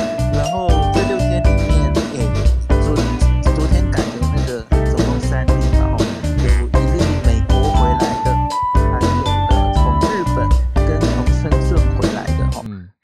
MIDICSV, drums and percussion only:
0, 0, Header, 1, 2, 480
1, 0, Start_track
1, 0, Tempo, 503356
1, 1380, Time_signature, 4, 2, 24, 8
1, 12075, End_track
2, 0, Start_track
2, 0, Title_t, "Drums"
2, 178, Note_on_c, 9, 42, 69
2, 274, Note_off_c, 9, 42, 0
2, 306, Note_on_c, 9, 38, 32
2, 402, Note_off_c, 9, 38, 0
2, 413, Note_on_c, 9, 42, 67
2, 509, Note_off_c, 9, 42, 0
2, 654, Note_on_c, 9, 36, 82
2, 663, Note_on_c, 9, 42, 67
2, 750, Note_off_c, 9, 36, 0
2, 758, Note_off_c, 9, 42, 0
2, 783, Note_on_c, 9, 42, 41
2, 878, Note_off_c, 9, 42, 0
2, 893, Note_on_c, 9, 42, 72
2, 909, Note_on_c, 9, 38, 96
2, 988, Note_off_c, 9, 42, 0
2, 1005, Note_off_c, 9, 38, 0
2, 1134, Note_on_c, 9, 42, 73
2, 1229, Note_off_c, 9, 42, 0
2, 1378, Note_on_c, 9, 36, 102
2, 1378, Note_on_c, 9, 42, 72
2, 1474, Note_off_c, 9, 36, 0
2, 1474, Note_off_c, 9, 42, 0
2, 1500, Note_on_c, 9, 42, 55
2, 1504, Note_on_c, 9, 38, 32
2, 1596, Note_off_c, 9, 42, 0
2, 1599, Note_off_c, 9, 38, 0
2, 1617, Note_on_c, 9, 36, 82
2, 1625, Note_on_c, 9, 42, 62
2, 1712, Note_off_c, 9, 36, 0
2, 1720, Note_off_c, 9, 42, 0
2, 1856, Note_on_c, 9, 42, 83
2, 1872, Note_on_c, 9, 38, 106
2, 1951, Note_off_c, 9, 42, 0
2, 1967, Note_off_c, 9, 38, 0
2, 2101, Note_on_c, 9, 42, 60
2, 2196, Note_off_c, 9, 42, 0
2, 2230, Note_on_c, 9, 38, 30
2, 2326, Note_off_c, 9, 38, 0
2, 2338, Note_on_c, 9, 36, 85
2, 2341, Note_on_c, 9, 42, 77
2, 2433, Note_off_c, 9, 36, 0
2, 2436, Note_off_c, 9, 42, 0
2, 2578, Note_on_c, 9, 36, 82
2, 2590, Note_on_c, 9, 42, 60
2, 2674, Note_off_c, 9, 36, 0
2, 2686, Note_off_c, 9, 42, 0
2, 2710, Note_on_c, 9, 42, 43
2, 2805, Note_off_c, 9, 42, 0
2, 2820, Note_on_c, 9, 42, 75
2, 2836, Note_on_c, 9, 38, 93
2, 2916, Note_off_c, 9, 42, 0
2, 2932, Note_off_c, 9, 38, 0
2, 3057, Note_on_c, 9, 42, 73
2, 3066, Note_on_c, 9, 36, 84
2, 3152, Note_off_c, 9, 42, 0
2, 3161, Note_off_c, 9, 36, 0
2, 3300, Note_on_c, 9, 36, 100
2, 3300, Note_on_c, 9, 42, 72
2, 3395, Note_off_c, 9, 36, 0
2, 3395, Note_off_c, 9, 42, 0
2, 3426, Note_on_c, 9, 42, 55
2, 3429, Note_on_c, 9, 38, 31
2, 3521, Note_off_c, 9, 42, 0
2, 3525, Note_off_c, 9, 38, 0
2, 3540, Note_on_c, 9, 36, 84
2, 3547, Note_on_c, 9, 42, 70
2, 3635, Note_off_c, 9, 36, 0
2, 3643, Note_off_c, 9, 42, 0
2, 3780, Note_on_c, 9, 42, 86
2, 3796, Note_on_c, 9, 38, 108
2, 3875, Note_off_c, 9, 42, 0
2, 3891, Note_off_c, 9, 38, 0
2, 4028, Note_on_c, 9, 42, 65
2, 4123, Note_off_c, 9, 42, 0
2, 4156, Note_on_c, 9, 38, 33
2, 4252, Note_off_c, 9, 38, 0
2, 4262, Note_on_c, 9, 42, 69
2, 4358, Note_off_c, 9, 42, 0
2, 4500, Note_on_c, 9, 36, 86
2, 4510, Note_on_c, 9, 42, 62
2, 4595, Note_off_c, 9, 36, 0
2, 4606, Note_off_c, 9, 42, 0
2, 4628, Note_on_c, 9, 42, 40
2, 4724, Note_off_c, 9, 42, 0
2, 4741, Note_on_c, 9, 42, 77
2, 4757, Note_on_c, 9, 38, 102
2, 4836, Note_off_c, 9, 42, 0
2, 4853, Note_off_c, 9, 38, 0
2, 4983, Note_on_c, 9, 42, 71
2, 5078, Note_off_c, 9, 42, 0
2, 5226, Note_on_c, 9, 36, 108
2, 5227, Note_on_c, 9, 42, 82
2, 5321, Note_off_c, 9, 36, 0
2, 5323, Note_off_c, 9, 42, 0
2, 5349, Note_on_c, 9, 42, 59
2, 5352, Note_on_c, 9, 38, 31
2, 5444, Note_off_c, 9, 42, 0
2, 5447, Note_off_c, 9, 38, 0
2, 5464, Note_on_c, 9, 36, 85
2, 5469, Note_on_c, 9, 42, 64
2, 5559, Note_off_c, 9, 36, 0
2, 5564, Note_off_c, 9, 42, 0
2, 5704, Note_on_c, 9, 42, 86
2, 5720, Note_on_c, 9, 38, 111
2, 5800, Note_off_c, 9, 42, 0
2, 5815, Note_off_c, 9, 38, 0
2, 5948, Note_on_c, 9, 42, 70
2, 6043, Note_off_c, 9, 42, 0
2, 6074, Note_on_c, 9, 38, 31
2, 6170, Note_off_c, 9, 38, 0
2, 6183, Note_on_c, 9, 42, 73
2, 6184, Note_on_c, 9, 36, 82
2, 6278, Note_off_c, 9, 42, 0
2, 6279, Note_off_c, 9, 36, 0
2, 6425, Note_on_c, 9, 36, 82
2, 6436, Note_on_c, 9, 42, 63
2, 6520, Note_off_c, 9, 36, 0
2, 6531, Note_off_c, 9, 42, 0
2, 6554, Note_on_c, 9, 42, 40
2, 6650, Note_off_c, 9, 42, 0
2, 6663, Note_on_c, 9, 42, 72
2, 6680, Note_on_c, 9, 38, 100
2, 6759, Note_off_c, 9, 42, 0
2, 6775, Note_off_c, 9, 38, 0
2, 6903, Note_on_c, 9, 42, 73
2, 6913, Note_on_c, 9, 36, 88
2, 6998, Note_off_c, 9, 42, 0
2, 7008, Note_off_c, 9, 36, 0
2, 7148, Note_on_c, 9, 36, 97
2, 7148, Note_on_c, 9, 42, 78
2, 7243, Note_off_c, 9, 36, 0
2, 7244, Note_off_c, 9, 42, 0
2, 7275, Note_on_c, 9, 42, 57
2, 7278, Note_on_c, 9, 38, 32
2, 7370, Note_off_c, 9, 42, 0
2, 7373, Note_off_c, 9, 38, 0
2, 7386, Note_on_c, 9, 36, 83
2, 7391, Note_on_c, 9, 42, 70
2, 7481, Note_off_c, 9, 36, 0
2, 7486, Note_off_c, 9, 42, 0
2, 7627, Note_on_c, 9, 42, 92
2, 7642, Note_on_c, 9, 38, 106
2, 7722, Note_off_c, 9, 42, 0
2, 7738, Note_off_c, 9, 38, 0
2, 7869, Note_on_c, 9, 42, 68
2, 7964, Note_off_c, 9, 42, 0
2, 8106, Note_on_c, 9, 42, 70
2, 8202, Note_off_c, 9, 42, 0
2, 8346, Note_on_c, 9, 36, 83
2, 8358, Note_on_c, 9, 42, 64
2, 8441, Note_off_c, 9, 36, 0
2, 8454, Note_off_c, 9, 42, 0
2, 8589, Note_on_c, 9, 42, 79
2, 8606, Note_on_c, 9, 38, 96
2, 8685, Note_off_c, 9, 42, 0
2, 8701, Note_off_c, 9, 38, 0
2, 8826, Note_on_c, 9, 42, 73
2, 8921, Note_off_c, 9, 42, 0
2, 9066, Note_on_c, 9, 36, 98
2, 9069, Note_on_c, 9, 42, 77
2, 9161, Note_off_c, 9, 36, 0
2, 9164, Note_off_c, 9, 42, 0
2, 9303, Note_on_c, 9, 36, 86
2, 9309, Note_on_c, 9, 42, 60
2, 9398, Note_off_c, 9, 36, 0
2, 9404, Note_off_c, 9, 42, 0
2, 9545, Note_on_c, 9, 42, 88
2, 9561, Note_on_c, 9, 38, 108
2, 9641, Note_off_c, 9, 42, 0
2, 9656, Note_off_c, 9, 38, 0
2, 9789, Note_on_c, 9, 42, 66
2, 9884, Note_off_c, 9, 42, 0
2, 10020, Note_on_c, 9, 42, 75
2, 10021, Note_on_c, 9, 36, 86
2, 10115, Note_off_c, 9, 42, 0
2, 10116, Note_off_c, 9, 36, 0
2, 10261, Note_on_c, 9, 36, 76
2, 10269, Note_on_c, 9, 42, 66
2, 10356, Note_off_c, 9, 36, 0
2, 10365, Note_off_c, 9, 42, 0
2, 10497, Note_on_c, 9, 42, 75
2, 10513, Note_on_c, 9, 38, 101
2, 10592, Note_off_c, 9, 42, 0
2, 10608, Note_off_c, 9, 38, 0
2, 10738, Note_on_c, 9, 42, 70
2, 10748, Note_on_c, 9, 36, 88
2, 10833, Note_off_c, 9, 42, 0
2, 10843, Note_off_c, 9, 36, 0
2, 10981, Note_on_c, 9, 36, 97
2, 10981, Note_on_c, 9, 42, 71
2, 11076, Note_off_c, 9, 42, 0
2, 11077, Note_off_c, 9, 36, 0
2, 11102, Note_on_c, 9, 42, 56
2, 11198, Note_off_c, 9, 42, 0
2, 11219, Note_on_c, 9, 36, 82
2, 11224, Note_on_c, 9, 42, 66
2, 11314, Note_off_c, 9, 36, 0
2, 11319, Note_off_c, 9, 42, 0
2, 11460, Note_on_c, 9, 42, 80
2, 11476, Note_on_c, 9, 38, 116
2, 11555, Note_off_c, 9, 42, 0
2, 11571, Note_off_c, 9, 38, 0
2, 11702, Note_on_c, 9, 42, 65
2, 11797, Note_off_c, 9, 42, 0
2, 11938, Note_on_c, 9, 42, 74
2, 12033, Note_off_c, 9, 42, 0
2, 12075, End_track
0, 0, End_of_file